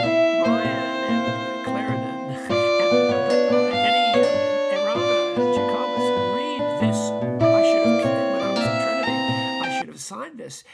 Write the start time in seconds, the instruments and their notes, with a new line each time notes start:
0.03 steel-string acoustic guitar C3 E4, fiddle E5
0.44 steel-string acoustic guitar A#3, fiddle C5
0.64 steel-string acoustic guitar C3 C4
1.08 steel-string acoustic guitar A#3
1.27 steel-string acoustic guitar C3
1.67 steel-string acoustic guitar C4
1.88 steel-string acoustic guitar C3
2.49 steel-string acoustic guitar G2 F4, fiddle D5
2.91 steel-string acoustic guitar B3
3.09 steel-string acoustic guitar G2 B3, fiddle C#5
3.30 steel-string acoustic guitar D4
3.50 steel-string acoustic guitar B3, fiddle D5
3.72 steel-string acoustic guitar G2, fiddle F5
4.14 steel-string acoustic guitar B3, fiddle C#5
4.23 steel-string acoustic guitar D4
4.34 steel-string acoustic guitar G2
4.76 fiddle D5
4.95 steel-string acoustic guitar G2 F4, fiddle D5
5.36 steel-string acoustic guitar B3, fiddle B4
5.56 steel-string acoustic guitar G2 D4
5.97 steel-string acoustic guitar B3
6.17 steel-string acoustic guitar G2
6.59 steel-string acoustic guitar D4
6.80 steel-string acoustic guitar A2
7.21 steel-string acoustic guitar B2
7.41 steel-string acoustic guitar C3 E4, fiddle D5
7.84 steel-string acoustic guitar A#3
8.02 steel-string acoustic guitar C3 C4, fiddle C#5
8.40 steel-string acoustic guitar G3, fiddle D5
8.56 steel-string acoustic guitar A#3
8.61 steel-string acoustic guitar C3, fiddle E5
9.03 fiddle A#5
9.07 steel-string acoustic guitar C4
9.28 steel-string acoustic guitar C3
9.64 fiddle G5